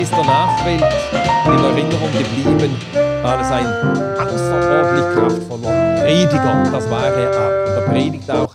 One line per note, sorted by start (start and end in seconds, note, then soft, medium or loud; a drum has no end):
0.00 0.22 A1 medium
0.11 0.24 A5 medium
0.11 snare soft
0.23 0.55 A#1 medium
0.23 ride medium
0.28 0.46 A#5 medium
0.48 0.58 A5 medium
0.57 0.89 C2 medium
0.57 0.79 F5 medium
0.57 hi-hat pedal medium
0.57 ride medium
0.78 0.92 D#5 medium
0.78 ride medium
0.90 1.23 D2 medium
0.90 1.12 D5 medium
0.90 ride medium
1.12 1.25 F5 loud
1.12 snare soft
1.24 1.56 D#2 medium
1.24 snare soft
1.24 hi-hat pedal soft
1.24 ride medium
1.28 1.47 A#5 medium
1.44 1.88 C3 medium
1.44 1.89 F3 medium
1.44 1.89 A#3 medium
1.44 1.89 D#4 medium
1.44 kick medium
1.44 ride soft
1.48 2.23 D6 medium
1.57 1.90 F2 medium
1.57 ride medium
1.91 2.24 A2 medium
1.91 hi-hat pedal medium
1.91 ride medium
2.03 snare soft
2.13 snare medium
2.13 ride soft
2.24 2.57 G2 medium
2.24 ride medium
2.45 2.57 A#2 medium
2.45 2.57 D#3 medium
2.45 2.57 A3 medium
2.45 2.57 D4 medium
2.45 kick soft
2.58 2.91 F2 medium
2.58 hi-hat pedal medium
2.58 ride medium
2.81 ride medium
2.93 3.57 C2 medium
2.93 3.25 D4 medium
2.93 open hi-hat soft
3.27 3.65 C4 medium
3.27 closed hi-hat medium
3.48 open hi-hat soft
3.60 4.02 G1 medium
3.60 3.95 A#3 medium
3.60 open hi-hat soft
3.82 3.93 D3 medium
3.82 3.93 G3 medium
3.82 3.93 C4 medium
3.82 3.94 F4 medium
3.95 4.33 G3 medium
3.95 closed hi-hat soft
4.05 4.15 A#1 medium
4.16 4.27 B1 medium
4.16 open hi-hat soft
4.28 4.59 C2 medium
4.28 5.52 F3 loud
4.28 open hi-hat soft
4.61 4.93 G2 medium
4.61 closed hi-hat soft
4.83 open hi-hat soft
4.96 5.60 G1 medium
4.96 open hi-hat soft
5.15 5.27 F3 medium
5.15 5.27 A#3 medium
5.15 5.28 E4 medium
5.15 5.28 A4 medium
5.29 closed hi-hat soft
5.51 open hi-hat soft
5.63 6.27 F1 medium
5.63 6.02 E4 medium
5.63 open hi-hat soft
5.97 6.35 D4 loud
5.97 closed hi-hat soft
6.18 open hi-hat soft
6.30 6.82 G1 medium
6.30 6.69 C4 medium
6.30 open hi-hat soft
6.52 6.63 D3 medium
6.52 6.64 G3 soft
6.52 6.64 C4 medium
6.52 6.64 F4 medium
6.65 7.03 A3 medium
6.65 closed hi-hat soft
6.86 6.98 A#1 medium
6.86 open hi-hat soft
6.98 7.63 F1 medium
6.98 8.23 G3 medium
6.98 open hi-hat soft
7.33 closed hi-hat soft
7.66 8.31 G1 medium
7.66 open hi-hat soft
7.86 7.98 D3 medium
7.86 7.99 G3 medium
7.86 7.99 C4 medium
7.86 7.99 F4 medium
8.00 closed hi-hat soft
8.21 open hi-hat soft
8.32 8.46 F1 medium
8.32 8.46 A#3 medium
8.32 8.46 D#4 medium
8.32 8.46 A4 soft
8.32 8.46 D5 medium
8.32 open hi-hat soft